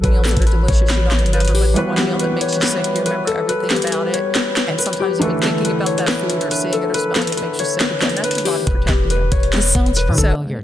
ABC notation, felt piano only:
X:1
M:4/4
L:1/8
Q:1/4=139
K:Edor
V:1 name="Felt piano"
z8 | [E,G,B,FB]8- | [E,G,B,FB]8 | [D,E,A,EA]8- |
[D,E,A,EA]8 | z8 |]